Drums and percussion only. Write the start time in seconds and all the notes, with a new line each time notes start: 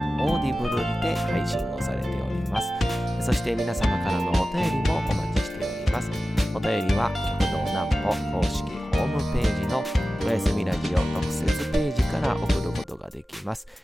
2.81 kick, floor tom, tambourine
3.07 tambourine
3.32 kick, snare, tambourine
3.58 tambourine
3.83 kick, floor tom
4.10 tambourine
4.34 kick, snare, tambourine
4.61 tambourine
4.85 kick, floor tom, tambourine
5.10 floor tom, tambourine
5.36 kick, snare, tambourine
5.63 tambourine
5.87 kick, floor tom
6.13 floor tom, tambourine
6.38 kick, snare, tambourine
6.64 tambourine
6.89 kick, floor tom, tambourine
7.15 tambourine
7.40 kick, snare, tambourine
7.66 tambourine
7.92 kick, floor tom
8.17 tambourine
8.42 kick, snare, tambourine
8.69 tambourine
8.93 kick, floor tom, tambourine
9.19 floor tom, tambourine
9.44 kick, snare, tambourine
9.69 tambourine
9.95 kick, floor tom, tambourine
10.21 floor tom, tambourine
10.46 kick, snare, tambourine
10.72 snare, tambourine
10.84 snare
10.97 kick, floor tom, crash, tambourine
11.22 floor tom, tambourine
11.36 tambourine
11.48 kick, snare, floor tom, tambourine
11.74 floor tom, tambourine
11.99 kick, floor tom, tambourine
12.24 floor tom
12.37 tambourine
12.49 kick, snare, floor tom, tambourine
12.75 floor tom, tambourine